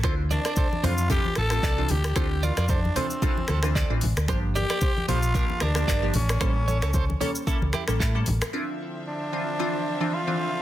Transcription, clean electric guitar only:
X:1
M:4/4
L:1/16
Q:"Swing 16ths" 1/4=113
K:Dm
V:1 name="Clean electric guitar"
[Ac] z [Bd] [Bd] [Ac] z [Ac] z [FA] z [FA] z [Ad]2 z2 | [Ac] z [Bd] [Bd] [Ac] z [Ac] z [FA] z [FA] z [Ad]2 z2 | [Gc] z [Bd] [Bd] [Gc] z [Ac] z [GB] z [GB] z [Bd]2 z2 | [Ac] z [A^c] [Ac] [A=c] z [A^c] z [EA] z [EG] z [EA]2 z2 |
z16 |]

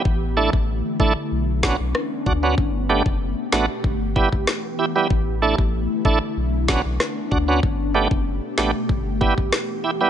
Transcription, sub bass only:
X:1
M:4/4
L:1/16
Q:1/4=95
K:Bm
V:1 name="Sub bass" clef=bass
A,,,3 A,,,2 z A,,, z B,,,3 B,,, z2 D,,2 | G,,,3 F,,,2 z A,,, z G,,,3 G,,, z4 | A,,,3 A,,,2 z A,,, z B,,,3 B,,, z2 D,,2 | G,,,3 F,,,2 z A,,, z G,,,3 G,,, z4 |]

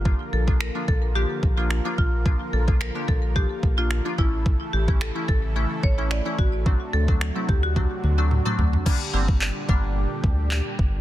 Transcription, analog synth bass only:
X:1
M:4/4
L:1/8
Q:1/4=109
K:Bblyd
V:1 name="Analog synth bass" clef=bass
G,,, B,,,2 B,,,2 B,,,2 B,,,- | B,,, B,,,2 B,,,2 B,,,2 A,,,- | A,,, A,,,2 A,,,2 A,,,2 A,,,- | A,,, D,,2 D,,2 D,,2 D,, |
[K:Gdor] z G,,,2 G,,,2 D,,2 G,,, |]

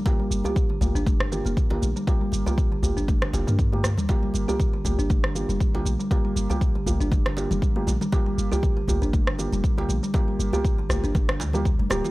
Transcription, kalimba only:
X:1
M:4/4
L:1/16
Q:"Swing 16ths" 1/4=119
K:Gm
V:1 name="Kalimba" clef=bass
z G, z G z D, z D z D, z B, z D, z G, | z G, z G z D, z D z D, z B, z D, z G, | z G, z G z D, z D z D, z G, z D, z G, | z G, z G z D, z D z D, z G, z D, z G, |
z G, z G z D, z D z D, z G, z D, z G, | z G, z G z D, z D z D, z G, z G, G F |]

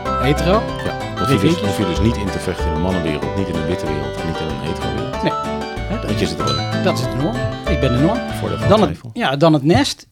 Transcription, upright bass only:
X:1
M:4/4
L:1/8
Q:1/4=189
K:G
V:1 name="Upright bass" clef=bass
C,,4 G,,,4 | G,,,4 D,,4 | D,,4 G,,,4 | G,,,4 D,,4 |
D,,4 A,,,4 | A,,,4 E,,,4 | D,,4 A,,,4 |]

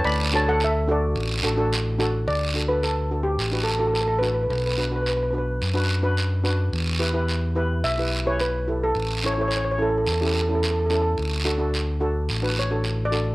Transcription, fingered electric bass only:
X:1
M:4/4
L:1/8
Q:1/4=108
K:D
V:1 name="Fingered electric bass" clef=bass
D,,4 A,,, A,,,3 | D,,4 A,,,4 | B,,,4 F,,4 | E,,4 B,,,4 |
A,,,4 E,,4 | D,,4 A,,,4 |]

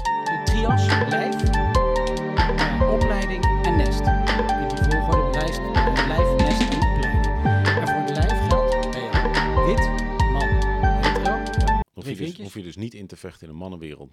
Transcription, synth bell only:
X:1
M:4/4
L:1/8
Q:1/4=142
K:Gm
V:1 name="Synth bell"
[bb'] [aa']2 [gg'] [aa'] [gg']2 [aa'] | [cc'] [bb']2 [aa'] [bb'] [cc'] [bb']2 | [bb'] [aa']2 [gg'] [aa'] [gg']2 [aa'] | [cc'] [bb']2 [aa'] [bb'] [cc'] [aa']2 |
[bb'] [aa']2 [gg'] [aa'] [gg']2 [aa'] | [cc'] [bb']2 [aa'] [bb'] [cc'] [bb']2 | [bb'] [aa']2 [gg'] [aa'] [gg']2 [aa'] |]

